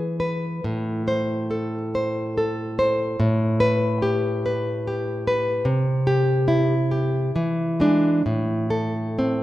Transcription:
Already playing: E3 G#4 B4
0.20 B4
0.64 A2
1.08 C5
1.51 A4
1.95 C5
2.38 A4
2.79 C5
3.20 A2
3.60 B4
4.02 G4
4.46 B4
4.87 G4
5.27 B4
5.65 C3
6.07 G4
6.48 E4
6.91 G4
7.36 E3
7.80 G#3 D4
8.26 A2
8.70 A4
9.19 C4

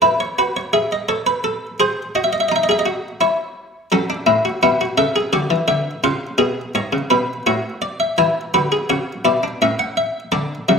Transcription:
0.02 E4 B4
0.20 C#5
0.39 F#4 B4
0.57 C#5
0.73 G#4 E5
0.92 D#5
1.09 A4 C#5
1.26 B4
1.44 A4
1.80 G#4 C5
2.15 F#4 D#5
2.24 E5
2.33 D#5
2.40 E5
2.49 D#4 D#5
2.56 E5
2.63 D#5
2.69 G#4 E5
2.79 D#5
2.86 F#4
3.21 E4 C#5
3.92 F#3 C#4 A4
4.10 D4
4.26 A2 E4
4.45 F#4
4.63 B2 E4 F#5
4.81 F#4
4.98 C#3 A4 E5
5.16 G#4
5.33 D3 F#4 D5
5.50 E3
5.68 D3 E5
6.04 C#3 F4 F5
6.38 B2 G#4
6.75 G#2 C#5
6.93 C#3
7.10 B2 B4
7.46 A2 F#4 C#5
7.82 D5
8.00 E5
8.18 E3 E4 G#5
8.54 D3 F#4 B4
8.72 G#4
8.90 C#3 F#4 C#5
9.25 B2 E4 D5
9.43 D4
9.62 A2 C#4 E5
9.79 F#5
9.97 E5
10.32 D3 D4 D5
10.69 C#3 F#3 E5

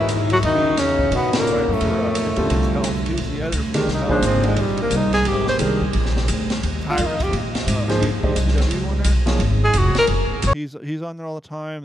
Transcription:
Already playing: G#2
0.09 cross-stick, hi-hat pedal, ride
0.30 F#3 F#4, ride
0.43 E2 D#3 D#4, ride
0.77 C#3 C#4, snare, hi-hat pedal, ride
0.99 kick
1.11 B2, ride
1.16 B3
1.33 A#2, snare, ride
1.38 A#3
1.47 hi-hat pedal
1.68 F#2 A2
1.73 A3
1.81 F2, ride
2.15 hi-hat pedal, ride
2.36 D#2 D3 G3 C4 F4 A4, ride
2.50 C2, ride
2.84 cross-stick, hi-hat pedal, ride
3.06 ride
3.17 A#1, ride
3.52 D2, hi-hat pedal, ride
3.74 D#3 G#3 D4 G4 A#4, snare, ride
3.87 C2, snare
3.94 D#4
4.08 F3 A#3 D4 D#4 G#4 C5, kick
4.21 G#1, hi-hat pedal, ride
4.26 C4
4.43 G#3, ride
4.56 A#1, ride
4.60 G3
4.77 ride
4.82 A#3
4.90 C2, hi-hat pedal, ride
4.96 D#4
5.13 G#4, snare, ride
5.25 G#1 G4, ride
5.47 C5, snare
5.59 C2 D#3 G#3 D4 G4 A#4, hi-hat pedal, ride
5.81 kick
5.93 A#1, ride
6.05 snare
6.17 snare
6.28 D2, hi-hat pedal, ride
6.50 snare, ride
6.63 D#2, ride
6.90 F4
6.98 F2, hi-hat pedal, ride
7.06 D#4
7.20 G4, kick, ride
7.33 A#2, ride
7.55 snare, ride
7.67 G#2, hi-hat pedal, ride
7.88 F3 A#3 D#4 G#4 C5, snare, ride
8.02 F2, ride
8.23 G#3 D4 G4 C5 D#5, kick
8.36 C2, hi-hat pedal, ride
8.48 snare
8.58 snare, ride
8.71 C#2, ride
9.04 B1, hi-hat pedal, ride
9.26 F3 A#3 D#4 G#4 C#5, snare, ride
9.39 G#1, ride
9.64 G#4
9.73 F1, hi-hat pedal, ride
9.78 F#4
9.95 A#4, muted upright bass stroke, snare, ride
10.07 F#1, ride
10.30 muted upright bass stroke
10.42 G#1, hi-hat pedal, ride
10.47 C#5

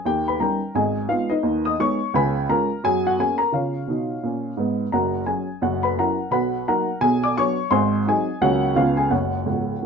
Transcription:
0.05 D#2 D#3 G4 G5
0.28 B4 B5
0.40 G3 C#4 D#4 A#4 G5 A#5
0.75 G#1 G#2 G#4 D#5 G#5
1.08 G#3 B3 D#4 F4 F5
1.30 D#4 B4 D#5
1.43 D#2 D#3
1.65 D#5 D#6
1.80 G#3 B3 D#4 C#5 C#6
2.14 C#2 C#3 B4 G#5 B5
2.49 G#3 C#4 F4 A#4 A#5
2.84 F#2 F#3 G#4 G#5
3.07 F#4 F#5
3.19 A#3 C#4 G#4 G#5
3.38 A#4 A#5
3.52 C#3 F4 C#5 F5
3.87 B2 D#4
4.23 A#2 C#4
4.57 G#2 B3
4.92 F#1 F#2 A#4 F#5 A#5
5.26 F#3 C#4 G#4 G#5
5.62 F#1 F#2 F#4 F#5
5.83 B4 B5
5.97 F#3 C#4 E4 A#4 F#5 A#5
6.31 B1 B2 B4 F#5 B5
6.68 F#3 A#3 D#4 A#4 F#5 A#5
7.01 B1 B2 G#4 G#5
7.24 D5 D6
7.37 F#3 B3 D4 C#5 C#6
7.71 G#1 G#2 C5 G#5 C6
8.07 F#3 C4 D#4 G#4 D#5 G#5
8.41 C#2 C#3 F#3 A#3 C#4 F#4 C#5 F#5
8.75 C#2 C#3 G#3 B3 C#4 F4 F5
8.97 G#4 G#5
9.10 F#1 F#2 F#4 C#5 F#5
9.46 C#1 C#2
9.82 F#3 A#3 C#4

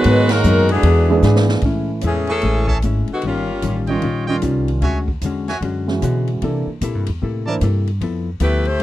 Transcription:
Already playing: D#3 F#3 G#3 B3 D#4 F#4 B4
0.04 G#2 F#3 B3 D#4, ride
0.28 D#3 F#3 G#3 A#3 D#4 F#4 A#4, snare, ride
0.43 F#2 G#2 F#3 B3 D#4, hi-hat pedal
0.68 B2 D3 E3 G#3 B3 D4 G#4, ride
0.83 E2 E3 B3 D4 G#4, ride
1.10 E3 G#3 B3 D4 G#4
1.22 G#2 E3 B3 D4 G#4, snare, hi-hat pedal
1.36 snare
1.49 snare
1.61 A2 E3 G#3 A3 C#4 E4, kick, ride
1.66 E4
2.01 E2 A2 E3 G#3 A3 C#4 E4 G#4, hi-hat pedal, ride
2.27 E3 C#4 G#4 A4 C#5 E5 G#5 C#6, ride
2.42 A1 A2 G#3 C#4 E4, ride
2.68 G#4 C#5 E5 A5, kick
2.82 G#1 A2 G#3 C#4 E4, hi-hat pedal, ride
3.08 ride
3.12 D3 G#3 B3 F#4
3.22 G1 D#3 G3, ride
3.26 G3 A#3 C#4 F4
3.62 A1 D#3 G3 C#4 F4, hi-hat pedal, ride
3.87 D#3 G3 C#4 F4 C#5 D#5 G5, ride
4.02 A#1 D#3 G3 C#4 F4, ride
4.27 D#3 G3 C#4 F4 C#5 D#5 G5
4.42 C2 D#3 G3 C#4 F4, hi-hat pedal, ride
4.68 ride
4.82 D2 D3 G#3 C#4 F#4 C#5 E5 G#5, ride
5.08 kick
5.21 E2 D3 G#3, hi-hat pedal, ride
5.26 C#4 F#4
5.48 F#4 C#5 E5 G#5, snare, ride
5.61 F#2 D3 G#3 C#4 F#4, ride
5.88 E3 G#3 C#4 F#4, snare
6.02 B2 D3 G#3 C#4 F#4, hi-hat pedal, ride
6.27 ride
6.42 C3 E3 A#3 D4 E4 A4, ride
6.67 muted upright bass stroke
6.81 A#2 C3 A#3 E4 A4, hi-hat pedal, ride
6.95 G2
7.06 E2, ride
7.22 A2 C3 A#3 E4 A4
7.47 E3 A#3 D4 E4 A#4 C5 D5 A5
7.61 G2 C3 A#3 E4 A4, hi-hat pedal, ride
7.87 ride
8.01 F2 F3 B3 E4 A4, ride
8.40 D2 F3 A3 B3 E4 G4 A4 B4, hi-hat pedal, ride
8.65 A3 E4 G4 C5, ride
8.80 F3, ride

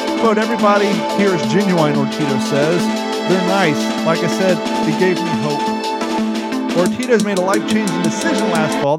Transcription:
Already playing: A3 C4 E4 G4 A4 C5 D5
0.07 E4, closed hi-hat
0.16 snare
0.25 A3, closed hi-hat
0.33 shaker
0.42 closed hi-hat
0.58 A3, snare, closed hi-hat
0.76 closed hi-hat, open hi-hat, shaker
0.93 A3, snare, closed hi-hat
1.09 E4, closed hi-hat, shaker
1.18 snare
1.27 closed hi-hat
1.43 A3 D5, closed hi-hat
1.60 closed hi-hat
1.69 closed hi-hat, shaker
1.77 E4, closed hi-hat, shaker
1.94 A3 E5, closed hi-hat
2.11 closed hi-hat, shaker
2.19 snare
2.28 A3, closed hi-hat
2.45 closed hi-hat
2.54 snare
2.62 E4, snare, closed hi-hat
2.71 snare
2.79 A3, closed hi-hat
2.88 snare
2.96 closed hi-hat
3.04 shaker
3.12 A3, closed hi-hat, shaker
3.30 snare, closed hi-hat
3.47 E4, closed hi-hat, open hi-hat, shaker
3.64 A3, snare, closed hi-hat
3.80 closed hi-hat, shaker
3.89 snare
3.98 A3, closed hi-hat
4.15 closed hi-hat, shaker
4.23 shaker
4.32 E4, closed hi-hat
4.40 closed hi-hat, shaker
4.49 A3, closed hi-hat
4.65 A5, snare, closed hi-hat, shaker
4.74 snare, closed hi-hat
4.82 A3, snare, closed hi-hat
4.91 snare, closed hi-hat
4.99 closed hi-hat, shaker
5.16 E4, closed hi-hat
5.25 snare
5.33 A3, snare, closed hi-hat
5.42 snare
5.50 closed hi-hat, shaker
5.59 snare
5.66 A3, closed hi-hat
5.76 shaker
5.84 closed hi-hat, shaker
6.01 E4, snare, closed hi-hat
6.09 snare, closed hi-hat
6.18 A3, snare, closed hi-hat
6.34 snare, closed hi-hat
6.52 C4, closed hi-hat, shaker
6.69 snare, closed hi-hat, shaker
6.77 snare, closed hi-hat
6.86 A3 C4 E4 A4 C5, closed hi-hat, riser
7.03 closed hi-hat
7.20 A3, closed hi-hat
7.26 A4
7.37 closed hi-hat
7.54 E4 E5, closed hi-hat
7.71 A3, closed hi-hat
7.87 closed hi-hat
8.04 A3, closed hi-hat
8.21 closed hi-hat
8.38 E4, closed hi-hat
8.55 A3, closed hi-hat
8.72 closed hi-hat

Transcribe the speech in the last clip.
Quote, everybody here is genuine, Ortito says. They're nice. Like I said, it gave me hope. Ortito's made a life changing decision last fall.